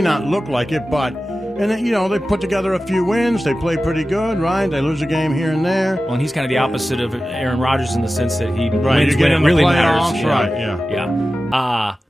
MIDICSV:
0, 0, Header, 1, 5, 480
1, 0, Start_track
1, 0, Tempo, 550459
1, 1843, Time_signature, 4, 2, 24, 8
1, 10045, End_track
2, 0, Start_track
2, 0, Title_t, "Grand piano"
2, 0, Program_c, 0, 0
2, 43, Note_on_c, 0, 77, 54
2, 162, Note_on_c, 0, 67, 53
2, 199, Note_off_c, 0, 77, 0
2, 277, Note_on_c, 0, 68, 64
2, 319, Note_off_c, 0, 67, 0
2, 437, Note_off_c, 0, 68, 0
2, 514, Note_on_c, 0, 72, 48
2, 635, Note_on_c, 0, 77, 64
2, 676, Note_off_c, 0, 72, 0
2, 796, Note_off_c, 0, 77, 0
2, 880, Note_on_c, 0, 68, 47
2, 1001, Note_on_c, 0, 75, 59
2, 1038, Note_off_c, 0, 68, 0
2, 1120, Note_on_c, 0, 77, 48
2, 1159, Note_off_c, 0, 75, 0
2, 1278, Note_off_c, 0, 77, 0
2, 1359, Note_on_c, 0, 72, 62
2, 1482, Note_on_c, 0, 68, 48
2, 1518, Note_off_c, 0, 72, 0
2, 1639, Note_off_c, 0, 68, 0
2, 1721, Note_on_c, 0, 72, 58
2, 1828, Note_off_c, 0, 72, 0
2, 1841, Note_on_c, 0, 72, 65
2, 1960, Note_on_c, 0, 82, 54
2, 1999, Note_off_c, 0, 72, 0
2, 2078, Note_on_c, 0, 67, 54
2, 2118, Note_off_c, 0, 82, 0
2, 2197, Note_on_c, 0, 70, 64
2, 2238, Note_off_c, 0, 67, 0
2, 2357, Note_off_c, 0, 70, 0
2, 2435, Note_on_c, 0, 76, 53
2, 2559, Note_on_c, 0, 82, 66
2, 2596, Note_off_c, 0, 76, 0
2, 2718, Note_off_c, 0, 82, 0
2, 2801, Note_on_c, 0, 70, 53
2, 2918, Note_on_c, 0, 79, 61
2, 2958, Note_off_c, 0, 70, 0
2, 3040, Note_on_c, 0, 82, 54
2, 3077, Note_off_c, 0, 79, 0
2, 3198, Note_off_c, 0, 82, 0
2, 3283, Note_on_c, 0, 76, 71
2, 3400, Note_on_c, 0, 70, 56
2, 3439, Note_off_c, 0, 76, 0
2, 3558, Note_off_c, 0, 70, 0
2, 3645, Note_on_c, 0, 76, 69
2, 3770, Note_on_c, 0, 72, 68
2, 3800, Note_off_c, 0, 76, 0
2, 3889, Note_on_c, 0, 82, 51
2, 3921, Note_off_c, 0, 72, 0
2, 4014, Note_on_c, 0, 67, 54
2, 4041, Note_off_c, 0, 82, 0
2, 4127, Note_on_c, 0, 70, 70
2, 4163, Note_off_c, 0, 67, 0
2, 4280, Note_off_c, 0, 70, 0
2, 4367, Note_on_c, 0, 76, 54
2, 4487, Note_on_c, 0, 82, 67
2, 4521, Note_off_c, 0, 76, 0
2, 4641, Note_off_c, 0, 82, 0
2, 4730, Note_on_c, 0, 70, 53
2, 4841, Note_on_c, 0, 79, 69
2, 4882, Note_off_c, 0, 70, 0
2, 4958, Note_on_c, 0, 82, 58
2, 4999, Note_off_c, 0, 79, 0
2, 5117, Note_off_c, 0, 82, 0
2, 5199, Note_on_c, 0, 76, 74
2, 5318, Note_on_c, 0, 70, 57
2, 5358, Note_off_c, 0, 76, 0
2, 5478, Note_off_c, 0, 70, 0
2, 5562, Note_on_c, 0, 76, 67
2, 5682, Note_on_c, 0, 72, 68
2, 5719, Note_off_c, 0, 76, 0
2, 5805, Note_on_c, 0, 79, 57
2, 5839, Note_off_c, 0, 72, 0
2, 5920, Note_on_c, 0, 67, 57
2, 5960, Note_off_c, 0, 79, 0
2, 6042, Note_on_c, 0, 68, 70
2, 6078, Note_off_c, 0, 67, 0
2, 6199, Note_off_c, 0, 68, 0
2, 6280, Note_on_c, 0, 75, 59
2, 6400, Note_on_c, 0, 79, 75
2, 6438, Note_off_c, 0, 75, 0
2, 6558, Note_off_c, 0, 79, 0
2, 6640, Note_on_c, 0, 68, 57
2, 6757, Note_on_c, 0, 77, 67
2, 6798, Note_off_c, 0, 68, 0
2, 6877, Note_on_c, 0, 79, 62
2, 6917, Note_off_c, 0, 77, 0
2, 7037, Note_off_c, 0, 79, 0
2, 7117, Note_on_c, 0, 75, 80
2, 7243, Note_on_c, 0, 68, 57
2, 7277, Note_off_c, 0, 75, 0
2, 7367, Note_on_c, 0, 67, 62
2, 7399, Note_off_c, 0, 68, 0
2, 7480, Note_on_c, 0, 75, 69
2, 7520, Note_off_c, 0, 67, 0
2, 7601, Note_on_c, 0, 72, 72
2, 7638, Note_off_c, 0, 75, 0
2, 7720, Note_on_c, 0, 79, 56
2, 7758, Note_off_c, 0, 72, 0
2, 7841, Note_on_c, 0, 67, 59
2, 7878, Note_off_c, 0, 79, 0
2, 7960, Note_on_c, 0, 68, 74
2, 7999, Note_off_c, 0, 67, 0
2, 8118, Note_off_c, 0, 68, 0
2, 8208, Note_on_c, 0, 75, 61
2, 8324, Note_on_c, 0, 79, 73
2, 8361, Note_off_c, 0, 75, 0
2, 8479, Note_off_c, 0, 79, 0
2, 8564, Note_on_c, 0, 68, 61
2, 8682, Note_on_c, 0, 77, 73
2, 8720, Note_off_c, 0, 68, 0
2, 8802, Note_on_c, 0, 79, 64
2, 8839, Note_off_c, 0, 77, 0
2, 8959, Note_off_c, 0, 79, 0
2, 9040, Note_on_c, 0, 75, 82
2, 9162, Note_on_c, 0, 68, 65
2, 9198, Note_off_c, 0, 75, 0
2, 9286, Note_on_c, 0, 67, 62
2, 9319, Note_off_c, 0, 68, 0
2, 9407, Note_on_c, 0, 75, 75
2, 9440, Note_off_c, 0, 67, 0
2, 9520, Note_on_c, 0, 72, 77
2, 9560, Note_off_c, 0, 75, 0
2, 9636, Note_on_c, 0, 77, 59
2, 9678, Note_off_c, 0, 72, 0
2, 9759, Note_on_c, 0, 67, 64
2, 9797, Note_off_c, 0, 77, 0
2, 9884, Note_on_c, 0, 70, 78
2, 9918, Note_off_c, 0, 67, 0
2, 10040, Note_off_c, 0, 70, 0
2, 10045, End_track
3, 0, Start_track
3, 0, Title_t, "Marimba"
3, 0, Program_c, 1, 12
3, 41, Note_on_c, 1, 63, 58
3, 163, Note_on_c, 1, 67, 55
3, 198, Note_off_c, 1, 63, 0
3, 319, Note_off_c, 1, 67, 0
3, 761, Note_on_c, 1, 60, 52
3, 919, Note_off_c, 1, 60, 0
3, 1121, Note_on_c, 1, 65, 47
3, 1241, Note_on_c, 1, 70, 50
3, 1279, Note_off_c, 1, 65, 0
3, 1358, Note_on_c, 1, 67, 60
3, 1398, Note_off_c, 1, 70, 0
3, 1517, Note_off_c, 1, 67, 0
3, 1600, Note_on_c, 1, 65, 45
3, 1758, Note_off_c, 1, 65, 0
3, 1843, Note_on_c, 1, 72, 68
3, 1962, Note_on_c, 1, 64, 54
3, 1999, Note_off_c, 1, 72, 0
3, 2082, Note_on_c, 1, 70, 55
3, 2119, Note_off_c, 1, 64, 0
3, 2239, Note_off_c, 1, 70, 0
3, 2682, Note_on_c, 1, 60, 56
3, 2839, Note_off_c, 1, 60, 0
3, 3045, Note_on_c, 1, 67, 55
3, 3161, Note_on_c, 1, 76, 56
3, 3200, Note_off_c, 1, 67, 0
3, 3282, Note_on_c, 1, 70, 66
3, 3319, Note_off_c, 1, 76, 0
3, 3405, Note_on_c, 1, 76, 57
3, 3439, Note_off_c, 1, 70, 0
3, 3526, Note_on_c, 1, 67, 53
3, 3560, Note_off_c, 1, 76, 0
3, 3680, Note_off_c, 1, 67, 0
3, 3768, Note_on_c, 1, 72, 67
3, 3892, Note_on_c, 1, 64, 57
3, 3921, Note_off_c, 1, 72, 0
3, 4009, Note_on_c, 1, 70, 59
3, 4043, Note_off_c, 1, 64, 0
3, 4161, Note_off_c, 1, 70, 0
3, 4608, Note_on_c, 1, 60, 55
3, 4761, Note_off_c, 1, 60, 0
3, 4967, Note_on_c, 1, 67, 54
3, 5085, Note_on_c, 1, 76, 61
3, 5121, Note_off_c, 1, 67, 0
3, 5206, Note_on_c, 1, 70, 69
3, 5240, Note_off_c, 1, 76, 0
3, 5324, Note_on_c, 1, 76, 58
3, 5360, Note_off_c, 1, 70, 0
3, 5445, Note_on_c, 1, 67, 52
3, 5479, Note_off_c, 1, 76, 0
3, 5600, Note_off_c, 1, 67, 0
3, 5683, Note_on_c, 1, 68, 71
3, 5804, Note_on_c, 1, 63, 54
3, 5839, Note_off_c, 1, 68, 0
3, 5924, Note_on_c, 1, 67, 61
3, 5960, Note_off_c, 1, 63, 0
3, 6079, Note_off_c, 1, 67, 0
3, 6521, Note_on_c, 1, 60, 60
3, 6679, Note_off_c, 1, 60, 0
3, 6881, Note_on_c, 1, 65, 57
3, 7003, Note_on_c, 1, 72, 62
3, 7038, Note_off_c, 1, 65, 0
3, 7122, Note_on_c, 1, 67, 69
3, 7159, Note_off_c, 1, 72, 0
3, 7240, Note_on_c, 1, 72, 59
3, 7279, Note_off_c, 1, 67, 0
3, 7361, Note_on_c, 1, 65, 59
3, 7398, Note_off_c, 1, 72, 0
3, 7518, Note_off_c, 1, 65, 0
3, 7602, Note_on_c, 1, 68, 75
3, 7725, Note_on_c, 1, 63, 56
3, 7759, Note_off_c, 1, 68, 0
3, 7845, Note_on_c, 1, 67, 66
3, 7880, Note_off_c, 1, 63, 0
3, 8000, Note_off_c, 1, 67, 0
3, 8444, Note_on_c, 1, 60, 65
3, 8600, Note_off_c, 1, 60, 0
3, 8804, Note_on_c, 1, 65, 59
3, 8925, Note_on_c, 1, 72, 68
3, 8959, Note_off_c, 1, 65, 0
3, 9046, Note_on_c, 1, 67, 72
3, 9080, Note_off_c, 1, 72, 0
3, 9166, Note_on_c, 1, 72, 65
3, 9200, Note_off_c, 1, 67, 0
3, 9283, Note_on_c, 1, 65, 62
3, 9320, Note_off_c, 1, 72, 0
3, 9439, Note_off_c, 1, 65, 0
3, 9523, Note_on_c, 1, 67, 79
3, 9647, Note_on_c, 1, 61, 63
3, 9679, Note_off_c, 1, 67, 0
3, 9765, Note_on_c, 1, 65, 65
3, 9800, Note_off_c, 1, 61, 0
3, 9920, Note_off_c, 1, 65, 0
3, 10045, End_track
4, 0, Start_track
4, 0, Title_t, "Harp"
4, 0, Program_c, 2, 46
4, 0, Note_on_c, 2, 56, 67
4, 0, Note_on_c, 2, 58, 64
4, 392, Note_off_c, 2, 58, 0
4, 402, Note_on_c, 2, 58, 52
4, 1108, Note_off_c, 2, 56, 0
4, 1119, Note_on_c, 2, 56, 55
4, 1844, Note_on_c, 2, 60, 69
4, 1860, Note_off_c, 2, 56, 0
4, 2324, Note_on_c, 2, 64, 53
4, 3038, Note_off_c, 2, 60, 0
4, 3049, Note_on_c, 2, 60, 57
4, 3757, Note_off_c, 2, 60, 0
4, 3767, Note_on_c, 2, 60, 65
4, 3803, Note_off_c, 2, 58, 0
4, 4239, Note_off_c, 2, 64, 0
4, 4249, Note_on_c, 2, 64, 56
4, 4958, Note_off_c, 2, 60, 0
4, 4968, Note_on_c, 2, 60, 54
4, 5684, Note_on_c, 2, 56, 69
4, 5705, Note_off_c, 2, 64, 0
4, 6158, Note_off_c, 2, 60, 0
4, 6168, Note_on_c, 2, 60, 56
4, 6872, Note_off_c, 2, 56, 0
4, 6883, Note_on_c, 2, 56, 61
4, 7592, Note_off_c, 2, 56, 0
4, 7602, Note_on_c, 2, 56, 71
4, 8069, Note_off_c, 2, 60, 0
4, 8079, Note_on_c, 2, 60, 65
4, 8792, Note_off_c, 2, 56, 0
4, 8802, Note_on_c, 2, 56, 66
4, 9525, Note_on_c, 2, 55, 78
4, 9542, Note_off_c, 2, 56, 0
4, 10003, Note_on_c, 2, 58, 66
4, 10045, Note_off_c, 2, 55, 0
4, 10045, Note_off_c, 2, 58, 0
4, 10045, Note_off_c, 2, 60, 0
4, 10045, End_track
5, 0, Start_track
5, 0, Title_t, "Double bass section"
5, 0, Program_c, 3, 48
5, 0, Note_on_c, 3, 36, 71
5, 1711, Note_off_c, 3, 36, 0
5, 1842, Note_on_c, 3, 36, 58
5, 5552, Note_off_c, 3, 36, 0
5, 5678, Note_on_c, 3, 41, 61
5, 9390, Note_off_c, 3, 41, 0
5, 9518, Note_on_c, 3, 34, 71
5, 10045, Note_off_c, 3, 34, 0
5, 10045, End_track
0, 0, End_of_file